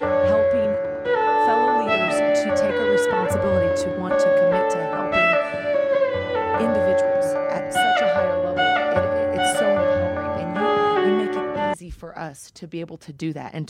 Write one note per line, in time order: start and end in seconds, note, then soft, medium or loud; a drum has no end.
0.00 0.83 D2 medium
0.00 1.42 A2 medium
0.00 0.24 D3 medium
0.00 0.61 C#5 medium
0.00 tabla na medium
0.00 tabla ge medium
0.23 2.01 D3 medium
0.23 tabla ge medium
0.44 tabla te medium
0.54 tabla te medium
0.64 tabla ke medium
0.74 tabla te medium
0.83 3.16 D2 medium
0.83 tabla te medium
0.95 tabla te medium
1.05 1.16 B4 medium
1.05 tabla ke medium
1.15 1.77 A4 medium
1.15 tabla te medium
1.27 tabla na medium
1.42 3.76 A2 medium
1.48 tabla na medium
1.68 tabla na medium
1.88 2.00 E5 medium
1.88 tabla ke medium
2.00 2.60 D3 medium
2.00 2.10 E5 medium
2.08 2.52 D5 medium
2.08 tabla te medium
2.19 tabla te medium
2.29 tabla ke medium
2.39 tabla te medium
2.49 2.72 C#5 medium
2.49 tabla na medium
2.49 tabla ge medium
2.60 4.33 D3 medium
2.70 3.12 B4 medium
2.70 tabla te medium
2.90 tabla te medium
3.01 tabla te medium
3.10 3.26 A4 medium
3.10 tabla ke medium
3.17 5.48 D2 medium
3.17 tabla te medium
3.24 3.35 D5 medium
3.30 3.93 C#5 medium
3.30 tabla na medium
3.30 tabla ge medium
3.51 tabla ge medium
3.71 tabla te medium
3.76 6.05 A2 medium
3.81 tabla te medium
3.91 tabla ke medium
4.01 tabla te medium
4.11 4.54 C#5 loud
4.11 tabla na medium
4.31 4.91 D3 medium
4.31 tabla ke medium
4.52 4.93 A4 medium
4.52 tabla na medium
4.72 tabla na soft
4.91 6.64 D3 medium
4.91 tabla na medium
5.13 5.35 E5 medium
5.13 tabla ke medium
5.33 5.75 D5 medium
5.33 tabla na medium
5.49 7.78 D2 medium
5.54 tabla ke medium
5.74 5.96 C#5 medium
5.74 tabla te medium
5.84 tabla te medium
5.94 6.36 B4 medium
5.94 tabla ke medium
6.05 8.37 A2 medium
6.05 tabla te medium
6.14 tabla na medium
6.14 tabla ge medium
6.34 6.58 A4 medium
6.34 tabla ge soft
6.54 7.16 C#5 medium
6.54 tabla na medium
6.54 tabla ge medium
6.64 7.23 D3 medium
6.75 tabla ge medium
6.95 tabla te medium
7.05 tabla te medium
7.15 tabla ke medium
7.23 8.93 D3 medium
7.23 tabla te medium
7.36 tabla na medium
7.56 tabla ke medium
7.76 11.46 D2 medium
7.76 7.98 F#5 medium
7.76 tabla ke medium
7.96 8.16 D5 medium
7.96 tabla na medium
8.16 8.36 C#5 medium
8.16 tabla na medium
8.16 tabla ge medium
8.37 9.76 A2 medium
8.56 8.78 F#5 medium
8.56 tabla ke medium
8.76 8.95 D5 medium
8.76 tabla na medium
8.93 9.51 D3 medium
8.93 9.15 C#5 medium
8.93 tabla na medium
8.93 tabla ge medium
9.37 9.56 F#5 medium
9.37 tabla ke medium
9.51 10.33 D3 medium
9.57 9.76 D5 medium
9.57 tabla na medium
9.76 11.74 A2 medium
9.76 10.33 C#5 medium
9.76 tabla na medium
9.76 tabla ge medium
9.96 tabla ge medium
10.16 tabla na medium
10.33 10.90 D3 medium
10.33 tabla ke medium
10.56 10.98 G#4 medium
10.56 tabla na medium
10.77 tabla ke medium
10.90 11.74 D3 medium
10.96 11.36 F#4 medium
10.96 tabla na medium
11.16 tabla na soft
11.36 tabla na medium
11.46 11.74 D2 medium
11.55 11.74 D4 medium
11.55 tabla ke medium